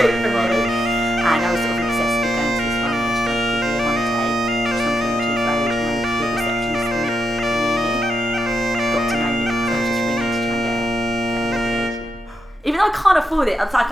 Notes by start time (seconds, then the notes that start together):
Already playing: A#2 A#3 A#4
0.48 F5
0.52 D5
0.65 D#5 F5
0.86 F5
1.18 D5 G5
1.35 C5 F5
1.55 A#4
1.78 F5
1.82 D#5
1.89 D5
2.23 C5
2.59 A#4
2.87 D#5
2.92 D5
3.27 A#4
3.62 C5
3.80 D5
3.96 D#5
4.48 F5
4.66 D5
4.72 C5
4.80 D5
5.01 D#5
5.20 F5
5.37 D5
5.67 A#4 F5
6.04 D5
6.22 D#5
6.37 F5 G5
6.75 D5
6.83 D5 F5
6.91 C5
7.04 D5
7.09 A#4
7.39 D5 F5
7.77 D#5
8.02 G5
8.10 F5
8.34 D5 G5
8.46 C5
8.75 F5
8.79 D5
8.98 D#5
9.11 F5 G5
9.46 D5 G5
9.68 C5
10.18 A#4 D5
11.52 A#4 C5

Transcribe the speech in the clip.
treat so for funny. me. And I was sort of obsessed with going to this one restaurant called Viajante, which is on Cambridge Heath Road, and I, the receptionist knew, knew me, got to know me because I was just ringing to try and get a get a reservation. Even though I can't afford it, it's like